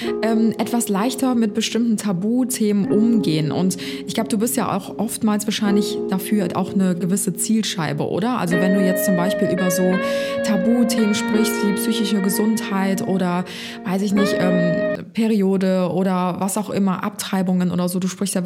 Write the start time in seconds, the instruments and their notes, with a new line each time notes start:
Already playing: ambient pad C#3
0.01 analog synth bass F#1, tine electric piano A#3 F4
0.07 tine electric piano G#4
2.84 analog synth bass A#1, tine electric piano C4 C#4
2.90 tine electric piano G#4
5.65 analog synth bass F#1, tine electric piano A#3 F4
5.71 tine electric piano G#4
8.48 analog synth bass A#1, tine electric piano A#3 C#4, ambient pad A#3
8.52 tine electric piano G#4, electric slide guitar D#5
9.58 electric slide guitar C#5
9.93 electric slide guitar C#5
10.65 electric slide guitar C5
10.99 electric slide guitar A#4
11.30 analog synth bass F#1, tine electric piano A#3 F4, electric slide guitar A#4
11.37 tine electric piano G#4
14.12 analog synth bass A#1, tine electric piano A#3 C#4
14.18 tine electric piano G#4, electric slide guitar D#5